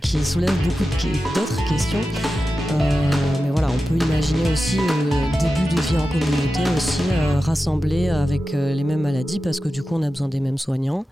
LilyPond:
<<
  \new Staff \with { instrumentName = "Synth bell" } { \time 4/4 \key fis \minor \tempo 4 = 136 r2 r8. b''16 b''16 r16 a''16 a''16 | r4 a''4 r16 e''4~ e''16 r8 | r2 r8. b''16 b''16 r16 a''16 a''16 | e''16 e''16 r2 r16 fis''16 fis''16 r8. |
r1 | r1 | }
  \new Staff \with { instrumentName = "Ambient pad" } { \time 4/4 \key fis \minor <fis e' fis' a'>1~ | <fis e' fis' a'>2.~ <fis e' fis' a'>8 <a b d'>8~ | <a b d'>1~ | <a b d'>1 |
<fis e' gis' a'>1~ | <fis e' gis' a'>1 | }
  \new Staff \with { instrumentName = "Distorted electric guitar" } { \time 4/4 \key fis \minor r4 r16 fis16 r8 e16 fis4 r16 fis16 b16 | e'16 fis16 e'16 a16 fis16 e'8 fis16 r16 fis8 e16 r4 | r4 r16 b16 r8 a16 b4 r16 b16 e'16 | a'16 b16 a'16 d'16 b16 a'8 b16 r16 b8 a16 r4 |
fis8 r2. r8 | r1 | }
  \new Staff \with { instrumentName = "Fingered electric bass" } { \clef bass \time 4/4 \key fis \minor fis,,2 r8 fis,,16 r4 a,,16~ | a,,2~ a,,16 r16 fis,,8. r8. | b,,2 r8 b,,16 r4 d,16~ | d,2~ d,16 r16 b,,4 fis,,16 r16 |
fis,,2. r4 | r1 | }
  \new DrumStaff \with { instrumentName = "Drums" } \drummode { \time 4/4 <hh bd>16 sn16 hh8 <hc hh sn>16 bd16 <hh sn>16 sn16 <hh bd>8 hho16 sn16 <hc hh sn>16 hh16 <hh bd>8 | <hh bd>16 sn16 hh8 <hc hh sn>16 bd16 hh16 sn16 hh16 bd16 hh8 <hc hh sn>16 sn16 hh8 | <hh bd>16 sn16 hh8 <hc hh sn>16 bd16 <hh sn>16 sn16 <hh bd>8 hho16 sn16 <hc hh sn>16 hh16 <hh bd>8 | <hh bd>16 sn16 hh8 <hc hh sn>16 bd16 hh8 <hh sn>32 <hh sn>32 <hh sn>32 <hh sn>8 r32 <hc hh sn>16 <hh sn>16 <hh sn>16 <hh sn>16 |
<bd tomfh>4 r4 r4 r4 | r4 r4 r4 r4 | }
>>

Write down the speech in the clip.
qui soulève beaucoup d'autres questions. Euh, mais voilà, on peut imaginer aussi euh, début de vie en communauté aussi euh, rassemblés avec les mêmes maladies parce que du coup on a besoin des mêmes soignants